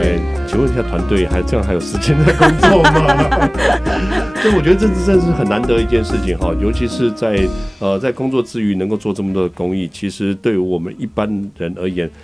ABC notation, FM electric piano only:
X:1
M:4/4
L:1/16
Q:"Swing 16ths" 1/4=94
K:Dblyd
V:1 name="FM electric piano"
[A,DEF]3 [A,DEF] z2 [A,DEF] z [A,DEF]3 [A,DEF] z4 | [A,CEG]3 [A,CEG] z2 [A,CEG] z [A,CEG]3 [A,CEG] z2 [^F,=B,^C^D] z | [^F,=B,^C^D]3 [F,B,CD] z2 [F,B,CD] z [F,B,CD]3 [F,B,CD] z2 [G,_B,E=F]2 | z16 |]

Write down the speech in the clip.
哎，请问一下团队，还这样还有时间在工作？所以我觉得这真的是很难得一件事情哈，尤其是在呃在工作之余能够做这么多的公益，其实对于我们一般人而言，